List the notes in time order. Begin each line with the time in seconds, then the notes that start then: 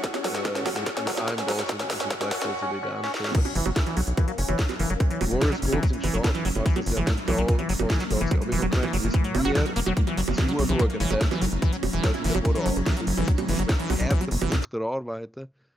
Already playing: F#3 C#4 E4 F#4 F#5 C#6
0.04 kick, snare, closed hi-hat
0.14 C#4, snare, closed hi-hat, high bongo
0.24 F#3, snare, open hi-hat
0.35 snare, closed hi-hat
0.45 kick, snare, closed hi-hat, high bongo
0.55 C#4, snare, closed hi-hat
0.66 F#3, snare, open hi-hat, high bongo
0.76 snare, closed hi-hat
0.86 kick, snare, closed hi-hat
0.97 C#4, snare, closed hi-hat, high bongo
1.07 F#3, snare, open hi-hat
1.17 snare, closed hi-hat, high bongo
1.28 kick, snare, closed hi-hat
1.38 C#4, snare, closed hi-hat
1.48 F#3, snare, open hi-hat, high bongo
1.59 snare, closed hi-hat
1.69 kick, snare, closed hi-hat, high bongo
1.79 C#4, snare, closed hi-hat
1.90 snare, open hi-hat
2.00 C#4, snare, closed hi-hat, high bongo
2.10 kick, snare, closed hi-hat
2.21 C#4, snare, closed hi-hat, high bongo
2.31 snare, open hi-hat
2.42 C#4, snare, closed hi-hat
2.62 C#4
2.83 C#4
3.04 C#4, snare
3.14 snare
3.24 C#4, snare
3.35 F#3 C#4, kick, closed hi-hat, crash
3.45 closed hi-hat, high bongo
3.55 F#1 E3, open hi-hat
3.66 F#1 F#3, high bongo
3.76 kick, snare, closed hi-hat
3.86 E3, closed hi-hat
3.97 B1 F#3, open hi-hat, high bongo
4.07 B1, closed hi-hat
4.17 E3 A#3, kick, closed hi-hat, high bongo
4.28 F#3 A#3, closed hi-hat
4.38 F#1 C#4, open hi-hat
4.48 F#1 E3 C#4, closed hi-hat, high bongo
4.59 F#3, kick, snare, closed hi-hat
4.69 snare, closed hi-hat, high bongo
4.79 F#1 E3 A#3, open hi-hat
4.90 F#1 F#3 A#3, closed hi-hat
5.00 C#4, kick, closed hi-hat, high bongo
5.10 E3, closed hi-hat
5.21 E1 F#3, open hi-hat, high bongo
5.31 E1, closed hi-hat
5.42 E3, kick, snare, closed hi-hat
5.52 F#3, closed hi-hat, high bongo
5.62 F#1, open hi-hat
5.73 F#1 E3, closed hi-hat, high bongo
5.83 F#3, kick, closed hi-hat
5.93 closed hi-hat
6.04 F#1 E3, open hi-hat, high bongo
6.14 F#1 F#3, closed hi-hat
6.24 kick, snare, closed hi-hat, high bongo
6.35 E3, closed hi-hat
6.45 F#1 F#3, open hi-hat
6.55 F#1, closed hi-hat, high bongo
6.66 E3 A#3, kick, closed hi-hat
6.76 F#3, closed hi-hat, high bongo
6.86 F#1, open hi-hat
6.97 F#1 E3, closed hi-hat
7.07 F#3, kick, snare, closed hi-hat, high bongo
7.17 closed hi-hat
7.28 B1 E3, open hi-hat, high bongo
7.38 B1 F#3, closed hi-hat
7.48 kick, closed hi-hat
7.59 E3, closed hi-hat, high bongo
7.69 F#1 F#3, open hi-hat
7.79 F#1, closed hi-hat, high bongo
7.90 E3, kick, snare, closed hi-hat
8.00 F#3, snare, closed hi-hat
8.11 F#1, open hi-hat, high bongo
8.21 F#1 E3, closed hi-hat
8.31 F#3, kick, closed hi-hat, high bongo
8.42 closed hi-hat
8.52 E1 E3, open hi-hat
8.62 E1 F#3, closed hi-hat, high bongo
8.73 kick, snare, closed hi-hat
8.83 E3, closed hi-hat, high bongo
8.93 F#1 F#3, open hi-hat
9.04 F#1, closed hi-hat
9.14 E3, kick, closed hi-hat, high bongo
9.24 F#3, closed hi-hat
9.35 F#1 F#4, open hi-hat, high bongo
9.45 F#1 F#4, closed hi-hat
9.55 E3, kick, snare, closed hi-hat
9.66 closed hi-hat, high bongo
9.76 E1 A#3, open hi-hat
9.86 E1 F#3, closed hi-hat, high bongo
9.97 C#4, kick, closed hi-hat
10.07 E3, closed hi-hat, high bongo
10.17 F#1 F#3, open hi-hat
10.28 F#1, closed hi-hat, high bongo
10.38 E3, kick, snare, closed hi-hat
10.48 F#3, closed hi-hat
10.59 B1, open hi-hat, high bongo
10.69 B1 E3, closed hi-hat
10.79 F#3 A#3, kick, closed hi-hat, high bongo
10.90 A#3, closed hi-hat
11.00 F#1 E3 C#4, open hi-hat
11.10 F#1 F#3 C#4, closed hi-hat, high bongo
11.21 kick, snare, closed hi-hat
11.31 E3, snare, closed hi-hat, high bongo
11.42 F#1 F#3, open hi-hat
11.52 F#1, closed hi-hat
11.62 E3, kick, closed hi-hat, high bongo
11.73 F#3, closed hi-hat
11.83 E1, open hi-hat, high bongo
11.93 E1 E3, closed hi-hat
12.04 F#3 C#4, kick, snare, closed hi-hat
12.14 E4, closed hi-hat, high bongo
12.24 F#1 E3, open hi-hat
12.35 F#1 F#3, closed hi-hat, high bongo
12.45 kick, closed hi-hat
12.55 E3, closed hi-hat
12.66 F#1 F#3, open hi-hat, high bongo
12.76 F#1, closed hi-hat
12.86 E3, kick, snare, closed hi-hat, high bongo
12.97 F#3, closed hi-hat
13.07 F#1, open hi-hat
13.17 F#1 E3, closed hi-hat, high bongo
13.28 F#3 B3, kick, closed hi-hat
13.38 closed hi-hat, high bongo
13.48 F#1 E3, open hi-hat
13.59 F#1 F#3, closed hi-hat
13.69 kick, snare, closed hi-hat, high bongo
13.79 E3, closed hi-hat
13.90 B1 F#3, open hi-hat, high bongo
14.00 B1, closed hi-hat
14.11 E3, kick, closed hi-hat
14.21 F#3, closed hi-hat, high bongo
14.31 F#1, open hi-hat
14.42 F#1 E3, closed hi-hat, high bongo
14.52 F#3, kick, snare, closed hi-hat